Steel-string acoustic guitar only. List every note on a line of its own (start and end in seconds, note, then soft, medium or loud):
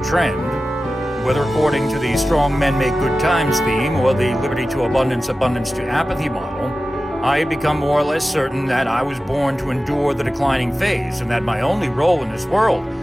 0.00 0.27 G2 medium
0.38 0.59 B3 medium
0.38 0.59 D4 medium
0.38 0.59 G4 medium
0.84 1.04 B3 medium
0.84 1.04 D4 medium
0.84 1.04 G4 medium
1.29 1.60 A2 medium
1.72 1.91 A3 medium
1.72 1.91 C#4 medium
1.72 1.91 E4 medium
2.13 2.34 A3 medium
2.13 2.34 C#4 medium
2.13 2.34 E4 loud
2.57 2.90 D3 medium
3.01 3.21 A3 medium
3.01 3.21 D4 medium
3.01 3.21 F#4 medium
3.46 3.67 A3 medium
3.46 3.66 D4 medium
3.46 3.67 F#4 medium
3.93 4.27 G2 medium
4.39 4.61 B3 medium
4.39 4.62 D4 medium
4.39 4.62 G4 medium
4.91 5.14 B3 medium
4.91 5.15 D4 medium
4.91 5.15 G4 medium
5.42 9.92 B3 medium
5.42 9.94 D4 medium
5.47 9.97 G4 medium